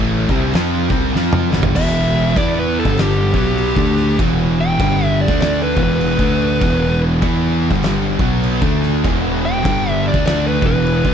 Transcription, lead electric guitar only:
1.76 E5
2.38 D5
2.59 B4
2.80 A4
3.00 G4
4.61 G5
5.06 E5
5.21 D5
5.41 D5
5.63 B4
5.83 B4
9.45 G5
9.90 E5
10.08 D5
10.26 D5
10.47 B4
10.67 B4

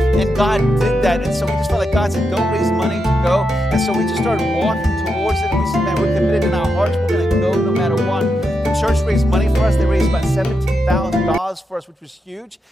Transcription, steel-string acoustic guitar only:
0.13 F3 G3 C4 G4
0.35 G3 C4 G4
0.58 B2 D3 G3 B3 G4
0.80 D3 G3 B3 G4
1.02 D3 G3 B3 G4
1.46 muted steel-string acoustic guitar stroke
1.91 D3 G3 B3 G4
2.14 D3 G3 B3 G4
2.36 C3 E3 A3 C4 F4
2.59 E3 A3 C4 F4
2.82 A3 C4
3.26 muted steel-string acoustic guitar stroke
3.72 E3 A3 C4 F4
3.94 E3 A3 C4 F4
4.17 C3 E3 G3 C4 E4
4.39 E3 G3 C4 E4
4.62 E3 G3 C4 E4
5.08 muted steel-string acoustic guitar stroke
5.51 E3 G3 C4 E4
5.73 E3 G3 C4 E4
5.96 D3 A3 C4 F4
6.19 A3 C4 F4
6.41 D3 A3 C4 F4
6.85 muted steel-string acoustic guitar stroke
7.31 D3 A3 C4 F4
7.53 A3 C4 F4
7.74 B2 D3 G3 B3 G4
7.97 D3 G3 B3 G4
8.20 D3 G3 B3 G4
8.66 muted steel-string acoustic guitar stroke
9.10 D3 G3 B3 G4
9.33 D3 G3 B3 G4
9.56 C3 E3 G3 C4 E4
9.79 E3 G3 C4 E4
10.01 E3 G3 C4 E4
10.45 muted steel-string acoustic guitar stroke
10.89 E3 G3 C4 E4
11.12 E3 G3 C4 E4

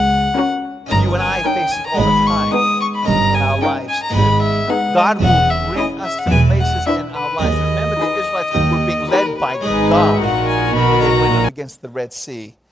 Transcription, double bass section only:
Already playing: C#2
0.91 G1
1.99 G#1
3.07 G1
4.15 G#1
5.23 E1
6.32 E1
7.43 D#2
8.55 D#2
9.67 G#1
10.21 A#1
10.76 B1
11.31 A#1

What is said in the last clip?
You and I face it all the time in our lives too. God will bring us to places in our lives. Remember, the Israelites were being led by God when they went up against the Red Sea.